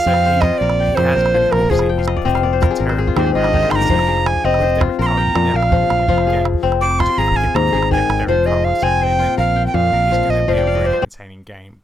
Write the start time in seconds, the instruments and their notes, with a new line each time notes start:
Already playing: kora F3 F4 G#4 D#5, recorder F5
0.06 fingered electric bass F2, kora C4
0.14 calabash click
0.26 kora C5
0.41 kora F4, recorder D#5, calabash thump, calabash click
0.58 fingered electric bass A#1, kora A#4, recorder D5
0.70 calabash click
0.80 kora G5
0.89 calabash thump
0.95 fingered electric bass F2, kora A#2, recorder C5, calabash click
1.16 fingered electric bass A#1, kora A#4, calabash click
1.26 calabash click
1.34 kora F3
1.51 fingered electric bass A#1, recorder A#4, calabash click
1.62 calabash click
1.70 fingered electric bass F1, kora F3, recorder G#4, calabash thump
1.79 calabash click
1.89 kora G5
1.98 kora F5, calabash click
2.08 kora D#5, calabash click
2.16 kora D5, calabash thump
2.25 fingered electric bass F1, kora C4 D#5
2.35 kora F5, calabash click
2.43 kora D5
2.53 kora C5
2.62 kora F4 A#4, calabash thump, calabash click
2.71 kora G#4
2.80 fingered electric bass G#1, kora A#4
2.89 kora C5, calabash click
2.98 kora G#4
3.07 kora F4, calabash thump
3.16 fingered electric bass D#2, kora G#2 G4, recorder C5, calabash click
3.26 kora G#4
3.34 fingered electric bass G#1, kora F4, recorder D#5, calabash click
3.44 kora D4, calabash click
3.54 kora D#3 D#4, calabash thump
3.62 kora F4
3.71 fingered electric bass G1, kora D#4, recorder C6, calabash click
3.76 recorder A#5
3.80 kora D4, calabash click
3.89 fingered electric bass F1, kora F3, calabash thump
3.99 calabash click
4.08 kora G#4
4.17 calabash click
4.26 recorder G#5, calabash click
4.36 calabash thump
4.44 fingered electric bass F1, kora C4, recorder D#5
4.54 calabash click
4.63 kora C5
4.80 kora F4, calabash thump, calabash click
4.99 fingered electric bass A#1, kora A#4, recorder C6
5.06 recorder A#5, calabash click
5.17 kora G5
5.27 calabash thump
5.35 fingered electric bass F2, kora A#2, calabash click
5.54 fingered electric bass A#1, kora A#4, recorder F5, calabash click
5.63 calabash click
5.72 kora F3, calabash thump
5.90 fingered electric bass A#1, calabash click
6.00 calabash click
6.08 fingered electric bass F1, kora F3 F4, calabash thump
6.18 calabash click
6.27 kora G#4
6.37 calabash click
6.45 calabash click
6.54 calabash thump
6.63 fingered electric bass F1, kora C4, calabash click
6.72 calabash click
6.81 kora C5, recorder D6
6.91 calabash click
6.99 kora F4, recorder C6, calabash thump, calabash click
7.18 fingered electric bass G#1, kora G#4, recorder A#5
7.28 calabash click
7.36 kora F5, recorder G#5, calabash click
7.47 calabash thump, calabash click
7.55 fingered electric bass D#2, kora G#2, recorder A#5, calabash click
7.73 fingered electric bass G#1, kora G#4
7.83 calabash click
7.91 kora D#3, recorder G#5, calabash thump
8.09 fingered electric bass G#1, calabash click
8.19 calabash click
8.27 fingered electric bass F1, kora F3 F4, recorder C5
8.46 kora G#4, recorder D#5
8.64 recorder F5
8.82 fingered electric bass F1, kora C4, recorder G#5
9.00 kora C5, recorder G5 G#5
9.19 kora F4
9.38 fingered electric bass A#1, kora A#4, recorder F5
9.56 kora G5
9.67 recorder G5
9.74 fingered electric bass F2, kora A#2, recorder F5
9.92 fingered electric bass A#1, kora A#4
10.11 kora F3
10.29 fingered electric bass A#1, recorder D#5
10.48 fingered electric bass F1, kora F3 F5, recorder D#5
10.54 recorder D5, kora G5
10.67 kora F5
10.75 kora D#5
10.84 recorder C5, kora D5
10.93 kora C5